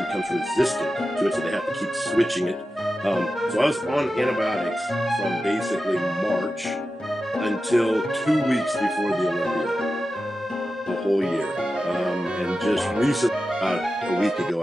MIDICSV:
0, 0, Header, 1, 4, 480
1, 0, Start_track
1, 0, Key_signature, -4, "major"
1, 0, Tempo, 352526
1, 858, Time_signature, 3, 2, 24, 8
1, 15270, Key_signature, -5, "major"
1, 19750, End_track
2, 0, Start_track
2, 0, Title_t, "Accordion"
2, 0, Program_c, 0, 21
2, 141, Note_on_c, 0, 79, 84
2, 362, Note_off_c, 0, 79, 0
2, 382, Note_on_c, 0, 79, 83
2, 616, Note_on_c, 0, 82, 92
2, 644, Note_off_c, 0, 79, 0
2, 814, Note_on_c, 0, 75, 85
2, 854, Note_off_c, 0, 82, 0
2, 1065, Note_on_c, 0, 73, 83
2, 1099, Note_off_c, 0, 75, 0
2, 1285, Note_on_c, 0, 77, 78
2, 1317, Note_off_c, 0, 73, 0
2, 1547, Note_off_c, 0, 77, 0
2, 1562, Note_on_c, 0, 75, 86
2, 1802, Note_on_c, 0, 73, 84
2, 1808, Note_off_c, 0, 75, 0
2, 2126, Note_on_c, 0, 72, 76
2, 2143, Note_off_c, 0, 73, 0
2, 2277, Note_on_c, 0, 73, 82
2, 2299, Note_off_c, 0, 72, 0
2, 3211, Note_off_c, 0, 73, 0
2, 3760, Note_on_c, 0, 75, 83
2, 4034, Note_off_c, 0, 75, 0
2, 4051, Note_on_c, 0, 73, 70
2, 4272, Note_off_c, 0, 73, 0
2, 4281, Note_on_c, 0, 72, 83
2, 4534, Note_off_c, 0, 72, 0
2, 4555, Note_on_c, 0, 70, 88
2, 4763, Note_off_c, 0, 70, 0
2, 4783, Note_on_c, 0, 72, 70
2, 5023, Note_off_c, 0, 72, 0
2, 5027, Note_on_c, 0, 70, 70
2, 5237, Note_off_c, 0, 70, 0
2, 5251, Note_on_c, 0, 69, 70
2, 5488, Note_off_c, 0, 69, 0
2, 5509, Note_on_c, 0, 69, 81
2, 5715, Note_off_c, 0, 69, 0
2, 5721, Note_on_c, 0, 72, 89
2, 5966, Note_off_c, 0, 72, 0
2, 5975, Note_on_c, 0, 75, 92
2, 6185, Note_off_c, 0, 75, 0
2, 6200, Note_on_c, 0, 77, 93
2, 6285, Note_off_c, 0, 77, 0
2, 6287, Note_on_c, 0, 75, 75
2, 6376, Note_off_c, 0, 75, 0
2, 6400, Note_on_c, 0, 77, 78
2, 6661, Note_off_c, 0, 77, 0
2, 6666, Note_on_c, 0, 73, 89
2, 6905, Note_on_c, 0, 80, 108
2, 6911, Note_off_c, 0, 73, 0
2, 7123, Note_off_c, 0, 80, 0
2, 7130, Note_on_c, 0, 79, 91
2, 7357, Note_off_c, 0, 79, 0
2, 7392, Note_on_c, 0, 77, 80
2, 7606, Note_off_c, 0, 77, 0
2, 7612, Note_on_c, 0, 73, 76
2, 7859, Note_on_c, 0, 75, 82
2, 7863, Note_off_c, 0, 73, 0
2, 8080, Note_off_c, 0, 75, 0
2, 8095, Note_on_c, 0, 73, 83
2, 8770, Note_off_c, 0, 73, 0
2, 9555, Note_on_c, 0, 75, 79
2, 9805, Note_off_c, 0, 75, 0
2, 9817, Note_on_c, 0, 73, 70
2, 10030, Note_off_c, 0, 73, 0
2, 10031, Note_on_c, 0, 72, 77
2, 10284, Note_off_c, 0, 72, 0
2, 10294, Note_on_c, 0, 70, 75
2, 10429, Note_on_c, 0, 73, 44
2, 10450, Note_off_c, 0, 70, 0
2, 10485, Note_off_c, 0, 73, 0
2, 10517, Note_on_c, 0, 72, 71
2, 10764, Note_off_c, 0, 72, 0
2, 10775, Note_on_c, 0, 70, 82
2, 10966, Note_off_c, 0, 70, 0
2, 10998, Note_on_c, 0, 73, 89
2, 11219, Note_off_c, 0, 73, 0
2, 11239, Note_on_c, 0, 76, 99
2, 11455, Note_off_c, 0, 76, 0
2, 11478, Note_on_c, 0, 76, 90
2, 11683, Note_on_c, 0, 75, 91
2, 11718, Note_off_c, 0, 76, 0
2, 11913, Note_off_c, 0, 75, 0
2, 11924, Note_on_c, 0, 80, 96
2, 12403, Note_off_c, 0, 80, 0
2, 12404, Note_on_c, 0, 75, 88
2, 12639, Note_on_c, 0, 73, 85
2, 12653, Note_off_c, 0, 75, 0
2, 12850, Note_on_c, 0, 72, 93
2, 12864, Note_off_c, 0, 73, 0
2, 13116, Note_off_c, 0, 72, 0
2, 13125, Note_on_c, 0, 70, 89
2, 13311, Note_on_c, 0, 73, 77
2, 13344, Note_off_c, 0, 70, 0
2, 13774, Note_on_c, 0, 72, 65
2, 13810, Note_off_c, 0, 73, 0
2, 14973, Note_off_c, 0, 72, 0
2, 15271, Note_on_c, 0, 75, 65
2, 15533, Note_on_c, 0, 73, 64
2, 15538, Note_off_c, 0, 75, 0
2, 15747, Note_on_c, 0, 77, 75
2, 15763, Note_off_c, 0, 73, 0
2, 15999, Note_on_c, 0, 75, 79
2, 16017, Note_off_c, 0, 77, 0
2, 16210, Note_on_c, 0, 73, 66
2, 16234, Note_off_c, 0, 75, 0
2, 16327, Note_off_c, 0, 73, 0
2, 16349, Note_on_c, 0, 75, 63
2, 16418, Note_on_c, 0, 73, 75
2, 16443, Note_off_c, 0, 75, 0
2, 16670, Note_on_c, 0, 72, 65
2, 16708, Note_off_c, 0, 73, 0
2, 16928, Note_on_c, 0, 70, 67
2, 16952, Note_off_c, 0, 72, 0
2, 17144, Note_on_c, 0, 73, 72
2, 17173, Note_off_c, 0, 70, 0
2, 17394, Note_on_c, 0, 72, 83
2, 17428, Note_off_c, 0, 73, 0
2, 17588, Note_off_c, 0, 72, 0
2, 17618, Note_on_c, 0, 72, 54
2, 17635, Note_on_c, 0, 70, 68
2, 17667, Note_off_c, 0, 72, 0
2, 17911, Note_off_c, 0, 70, 0
2, 17942, Note_on_c, 0, 73, 66
2, 18136, Note_on_c, 0, 75, 81
2, 18158, Note_off_c, 0, 73, 0
2, 18372, Note_on_c, 0, 77, 77
2, 18403, Note_off_c, 0, 75, 0
2, 18580, Note_on_c, 0, 78, 83
2, 18613, Note_off_c, 0, 77, 0
2, 18833, Note_on_c, 0, 80, 83
2, 18864, Note_off_c, 0, 78, 0
2, 19068, Note_on_c, 0, 77, 72
2, 19085, Note_off_c, 0, 80, 0
2, 19314, Note_on_c, 0, 75, 75
2, 19351, Note_off_c, 0, 77, 0
2, 19537, Note_on_c, 0, 72, 75
2, 19569, Note_off_c, 0, 75, 0
2, 19750, Note_off_c, 0, 72, 0
2, 19750, End_track
3, 0, Start_track
3, 0, Title_t, "Violin"
3, 0, Program_c, 1, 40
3, 15268, Note_on_c, 1, 68, 65
3, 15506, Note_off_c, 1, 68, 0
3, 15514, Note_on_c, 1, 70, 61
3, 15723, Note_off_c, 1, 70, 0
3, 15731, Note_on_c, 1, 73, 64
3, 15982, Note_off_c, 1, 73, 0
3, 15989, Note_on_c, 1, 72, 57
3, 16202, Note_off_c, 1, 72, 0
3, 16210, Note_on_c, 1, 68, 70
3, 16315, Note_off_c, 1, 68, 0
3, 16339, Note_on_c, 1, 72, 49
3, 16413, Note_off_c, 1, 72, 0
3, 16421, Note_on_c, 1, 70, 64
3, 16682, Note_off_c, 1, 70, 0
3, 16698, Note_on_c, 1, 66, 73
3, 16936, Note_off_c, 1, 66, 0
3, 16944, Note_on_c, 1, 66, 66
3, 17158, Note_off_c, 1, 66, 0
3, 17166, Note_on_c, 1, 70, 60
3, 17411, Note_off_c, 1, 70, 0
3, 17418, Note_on_c, 1, 68, 58
3, 17582, Note_off_c, 1, 68, 0
3, 17604, Note_on_c, 1, 68, 48
3, 17638, Note_off_c, 1, 68, 0
3, 17646, Note_on_c, 1, 66, 71
3, 17891, Note_off_c, 1, 66, 0
3, 17903, Note_on_c, 1, 70, 68
3, 18116, Note_off_c, 1, 70, 0
3, 18130, Note_on_c, 1, 70, 79
3, 18373, Note_off_c, 1, 70, 0
3, 18389, Note_on_c, 1, 73, 78
3, 18579, Note_off_c, 1, 73, 0
3, 18587, Note_on_c, 1, 75, 61
3, 18828, Note_off_c, 1, 75, 0
3, 18836, Note_on_c, 1, 77, 68
3, 19062, Note_off_c, 1, 77, 0
3, 19083, Note_on_c, 1, 70, 78
3, 19312, Note_off_c, 1, 70, 0
3, 19320, Note_on_c, 1, 72, 71
3, 19534, Note_off_c, 1, 72, 0
3, 19542, Note_on_c, 1, 68, 69
3, 19750, Note_off_c, 1, 68, 0
3, 19750, End_track
4, 0, Start_track
4, 0, Title_t, "Steel-string acoustic guitar"
4, 0, Program_c, 2, 25
4, 0, Note_on_c, 2, 55, 49
4, 0, Note_on_c, 2, 58, 49
4, 0, Note_on_c, 2, 63, 55
4, 0, Note_on_c, 2, 67, 63
4, 161, Note_off_c, 2, 55, 0
4, 167, Note_off_c, 2, 58, 0
4, 174, Note_off_c, 2, 63, 0
4, 177, Note_off_c, 2, 67, 0
4, 397, Note_on_c, 2, 55, 58
4, 405, Note_on_c, 2, 58, 45
4, 413, Note_on_c, 2, 63, 42
4, 417, Note_on_c, 2, 67, 55
4, 644, Note_off_c, 2, 55, 0
4, 646, Note_off_c, 2, 58, 0
4, 652, Note_off_c, 2, 63, 0
4, 653, Note_off_c, 2, 67, 0
4, 856, Note_on_c, 2, 56, 71
4, 866, Note_on_c, 2, 61, 65
4, 869, Note_on_c, 2, 63, 68
4, 876, Note_on_c, 2, 68, 86
4, 1245, Note_off_c, 2, 56, 0
4, 1247, Note_off_c, 2, 61, 0
4, 1251, Note_off_c, 2, 63, 0
4, 1253, Note_off_c, 2, 68, 0
4, 1328, Note_on_c, 2, 58, 59
4, 1337, Note_on_c, 2, 60, 48
4, 1347, Note_on_c, 2, 63, 55
4, 1354, Note_on_c, 2, 68, 62
4, 1587, Note_off_c, 2, 58, 0
4, 1592, Note_off_c, 2, 60, 0
4, 1598, Note_off_c, 2, 63, 0
4, 1600, Note_off_c, 2, 68, 0
4, 1808, Note_on_c, 2, 58, 53
4, 1811, Note_on_c, 2, 60, 45
4, 1826, Note_on_c, 2, 63, 52
4, 1835, Note_on_c, 2, 68, 48
4, 2072, Note_off_c, 2, 60, 0
4, 2073, Note_off_c, 2, 58, 0
4, 2081, Note_off_c, 2, 63, 0
4, 2086, Note_off_c, 2, 68, 0
4, 2315, Note_on_c, 2, 49, 61
4, 2676, Note_off_c, 2, 49, 0
4, 2796, Note_on_c, 2, 56, 49
4, 2802, Note_on_c, 2, 61, 55
4, 2806, Note_on_c, 2, 65, 63
4, 2814, Note_on_c, 2, 63, 51
4, 3053, Note_off_c, 2, 56, 0
4, 3055, Note_off_c, 2, 61, 0
4, 3059, Note_off_c, 2, 63, 0
4, 3059, Note_off_c, 2, 65, 0
4, 3283, Note_on_c, 2, 56, 61
4, 3297, Note_on_c, 2, 61, 41
4, 3305, Note_on_c, 2, 63, 60
4, 3311, Note_on_c, 2, 65, 53
4, 3545, Note_off_c, 2, 56, 0
4, 3552, Note_off_c, 2, 61, 0
4, 3556, Note_off_c, 2, 63, 0
4, 3559, Note_off_c, 2, 65, 0
4, 3791, Note_on_c, 2, 44, 74
4, 4150, Note_off_c, 2, 44, 0
4, 4253, Note_on_c, 2, 56, 64
4, 4262, Note_on_c, 2, 58, 51
4, 4265, Note_on_c, 2, 63, 51
4, 4275, Note_on_c, 2, 68, 58
4, 4513, Note_off_c, 2, 56, 0
4, 4515, Note_off_c, 2, 58, 0
4, 4518, Note_off_c, 2, 63, 0
4, 4523, Note_off_c, 2, 68, 0
4, 4714, Note_on_c, 2, 56, 54
4, 4720, Note_on_c, 2, 58, 47
4, 4734, Note_on_c, 2, 63, 50
4, 4744, Note_on_c, 2, 68, 45
4, 4982, Note_off_c, 2, 56, 0
4, 4984, Note_off_c, 2, 58, 0
4, 4991, Note_off_c, 2, 63, 0
4, 4997, Note_off_c, 2, 68, 0
4, 5209, Note_on_c, 2, 41, 68
4, 5571, Note_off_c, 2, 41, 0
4, 5680, Note_on_c, 2, 57, 66
4, 5690, Note_on_c, 2, 60, 55
4, 5695, Note_on_c, 2, 65, 46
4, 5701, Note_on_c, 2, 69, 56
4, 5940, Note_off_c, 2, 57, 0
4, 5942, Note_off_c, 2, 60, 0
4, 5946, Note_off_c, 2, 65, 0
4, 5950, Note_off_c, 2, 69, 0
4, 6170, Note_on_c, 2, 57, 47
4, 6180, Note_on_c, 2, 60, 43
4, 6182, Note_on_c, 2, 65, 45
4, 6189, Note_on_c, 2, 69, 57
4, 6421, Note_off_c, 2, 57, 0
4, 6422, Note_off_c, 2, 60, 0
4, 6426, Note_off_c, 2, 65, 0
4, 6430, Note_off_c, 2, 69, 0
4, 6653, Note_on_c, 2, 46, 71
4, 7003, Note_off_c, 2, 46, 0
4, 7117, Note_on_c, 2, 58, 62
4, 7126, Note_on_c, 2, 61, 58
4, 7134, Note_on_c, 2, 65, 62
4, 7142, Note_on_c, 2, 68, 64
4, 7368, Note_off_c, 2, 58, 0
4, 7372, Note_off_c, 2, 61, 0
4, 7376, Note_off_c, 2, 65, 0
4, 7380, Note_off_c, 2, 68, 0
4, 7602, Note_on_c, 2, 58, 53
4, 7612, Note_on_c, 2, 65, 50
4, 7613, Note_on_c, 2, 61, 43
4, 7623, Note_on_c, 2, 68, 57
4, 7850, Note_off_c, 2, 58, 0
4, 7854, Note_off_c, 2, 65, 0
4, 7856, Note_off_c, 2, 61, 0
4, 7861, Note_off_c, 2, 68, 0
4, 8098, Note_on_c, 2, 51, 70
4, 8447, Note_off_c, 2, 51, 0
4, 8554, Note_on_c, 2, 58, 46
4, 8560, Note_on_c, 2, 61, 55
4, 8571, Note_on_c, 2, 67, 56
4, 8578, Note_on_c, 2, 63, 47
4, 8810, Note_off_c, 2, 58, 0
4, 8811, Note_off_c, 2, 61, 0
4, 8818, Note_off_c, 2, 67, 0
4, 8822, Note_off_c, 2, 63, 0
4, 9037, Note_on_c, 2, 58, 61
4, 9045, Note_on_c, 2, 61, 53
4, 9052, Note_on_c, 2, 63, 53
4, 9057, Note_on_c, 2, 67, 71
4, 9296, Note_off_c, 2, 58, 0
4, 9300, Note_off_c, 2, 61, 0
4, 9304, Note_off_c, 2, 63, 0
4, 9305, Note_off_c, 2, 67, 0
4, 9528, Note_on_c, 2, 44, 63
4, 9892, Note_off_c, 2, 44, 0
4, 9985, Note_on_c, 2, 58, 57
4, 9994, Note_on_c, 2, 60, 57
4, 10000, Note_on_c, 2, 63, 55
4, 10003, Note_on_c, 2, 68, 65
4, 10254, Note_off_c, 2, 58, 0
4, 10258, Note_off_c, 2, 60, 0
4, 10260, Note_off_c, 2, 63, 0
4, 10262, Note_off_c, 2, 68, 0
4, 10475, Note_on_c, 2, 58, 56
4, 10483, Note_on_c, 2, 60, 42
4, 10494, Note_on_c, 2, 63, 37
4, 10500, Note_on_c, 2, 68, 60
4, 10736, Note_off_c, 2, 58, 0
4, 10740, Note_off_c, 2, 60, 0
4, 10745, Note_off_c, 2, 63, 0
4, 10749, Note_off_c, 2, 68, 0
4, 10949, Note_on_c, 2, 49, 73
4, 11316, Note_off_c, 2, 49, 0
4, 11430, Note_on_c, 2, 61, 55
4, 11437, Note_on_c, 2, 63, 48
4, 11448, Note_on_c, 2, 64, 60
4, 11458, Note_on_c, 2, 68, 59
4, 11688, Note_off_c, 2, 61, 0
4, 11690, Note_off_c, 2, 63, 0
4, 11696, Note_off_c, 2, 64, 0
4, 11701, Note_off_c, 2, 68, 0
4, 11901, Note_on_c, 2, 61, 59
4, 11907, Note_on_c, 2, 63, 49
4, 11915, Note_on_c, 2, 64, 54
4, 11920, Note_on_c, 2, 68, 61
4, 12158, Note_off_c, 2, 61, 0
4, 12162, Note_off_c, 2, 63, 0
4, 12165, Note_off_c, 2, 64, 0
4, 12168, Note_off_c, 2, 68, 0
4, 12375, Note_on_c, 2, 51, 67
4, 12737, Note_off_c, 2, 51, 0
4, 12853, Note_on_c, 2, 58, 53
4, 12859, Note_on_c, 2, 63, 60
4, 12863, Note_on_c, 2, 65, 58
4, 12879, Note_on_c, 2, 67, 74
4, 13110, Note_off_c, 2, 58, 0
4, 13112, Note_off_c, 2, 63, 0
4, 13115, Note_off_c, 2, 65, 0
4, 13122, Note_off_c, 2, 67, 0
4, 13327, Note_on_c, 2, 58, 51
4, 13334, Note_on_c, 2, 63, 60
4, 13349, Note_on_c, 2, 65, 53
4, 13355, Note_on_c, 2, 67, 67
4, 13583, Note_off_c, 2, 58, 0
4, 13584, Note_off_c, 2, 63, 0
4, 13594, Note_off_c, 2, 65, 0
4, 13594, Note_off_c, 2, 67, 0
4, 13829, Note_on_c, 2, 44, 68
4, 14182, Note_off_c, 2, 44, 0
4, 14292, Note_on_c, 2, 58, 65
4, 14298, Note_on_c, 2, 60, 56
4, 14305, Note_on_c, 2, 63, 44
4, 14313, Note_on_c, 2, 68, 55
4, 14550, Note_off_c, 2, 58, 0
4, 14553, Note_off_c, 2, 60, 0
4, 14557, Note_off_c, 2, 63, 0
4, 14561, Note_off_c, 2, 68, 0
4, 14786, Note_on_c, 2, 58, 59
4, 14790, Note_on_c, 2, 60, 55
4, 14806, Note_on_c, 2, 63, 53
4, 14810, Note_on_c, 2, 68, 66
4, 15048, Note_off_c, 2, 58, 0
4, 15048, Note_off_c, 2, 60, 0
4, 15058, Note_off_c, 2, 63, 0
4, 15058, Note_off_c, 2, 68, 0
4, 15274, Note_on_c, 2, 49, 69
4, 15639, Note_off_c, 2, 49, 0
4, 15757, Note_on_c, 2, 56, 59
4, 15763, Note_on_c, 2, 61, 57
4, 15766, Note_on_c, 2, 65, 51
4, 15782, Note_on_c, 2, 68, 57
4, 16015, Note_off_c, 2, 56, 0
4, 16017, Note_off_c, 2, 61, 0
4, 16017, Note_off_c, 2, 65, 0
4, 16026, Note_off_c, 2, 68, 0
4, 16240, Note_on_c, 2, 56, 46
4, 16241, Note_on_c, 2, 61, 45
4, 16256, Note_on_c, 2, 68, 55
4, 16257, Note_on_c, 2, 65, 51
4, 16490, Note_off_c, 2, 61, 0
4, 16492, Note_off_c, 2, 56, 0
4, 16498, Note_off_c, 2, 68, 0
4, 16501, Note_off_c, 2, 65, 0
4, 16696, Note_on_c, 2, 42, 71
4, 17062, Note_off_c, 2, 42, 0
4, 17170, Note_on_c, 2, 58, 58
4, 17183, Note_on_c, 2, 61, 49
4, 17187, Note_on_c, 2, 66, 53
4, 17199, Note_on_c, 2, 70, 55
4, 17432, Note_off_c, 2, 58, 0
4, 17438, Note_off_c, 2, 61, 0
4, 17442, Note_off_c, 2, 66, 0
4, 17444, Note_off_c, 2, 70, 0
4, 17642, Note_on_c, 2, 58, 50
4, 17647, Note_on_c, 2, 61, 41
4, 17655, Note_on_c, 2, 66, 48
4, 17657, Note_on_c, 2, 70, 51
4, 17907, Note_off_c, 2, 58, 0
4, 17908, Note_off_c, 2, 61, 0
4, 17913, Note_off_c, 2, 70, 0
4, 17914, Note_off_c, 2, 66, 0
4, 18111, Note_on_c, 2, 44, 61
4, 18487, Note_off_c, 2, 44, 0
4, 18605, Note_on_c, 2, 63, 54
4, 18606, Note_on_c, 2, 58, 61
4, 18612, Note_on_c, 2, 68, 46
4, 18620, Note_on_c, 2, 70, 65
4, 18867, Note_off_c, 2, 63, 0
4, 18869, Note_off_c, 2, 58, 0
4, 18872, Note_off_c, 2, 68, 0
4, 18876, Note_off_c, 2, 70, 0
4, 19079, Note_on_c, 2, 58, 53
4, 19090, Note_on_c, 2, 63, 49
4, 19099, Note_on_c, 2, 68, 45
4, 19105, Note_on_c, 2, 70, 47
4, 19349, Note_off_c, 2, 58, 0
4, 19354, Note_off_c, 2, 63, 0
4, 19359, Note_off_c, 2, 68, 0
4, 19360, Note_off_c, 2, 70, 0
4, 19580, Note_on_c, 2, 49, 71
4, 19750, Note_off_c, 2, 49, 0
4, 19750, End_track
0, 0, End_of_file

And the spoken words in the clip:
becomes resistant to it, so they have to keep switching it. Um, so I was on antibiotics from basically March until two weeks before the Olympia the whole year. Um, and just wow. recently, about a week ago,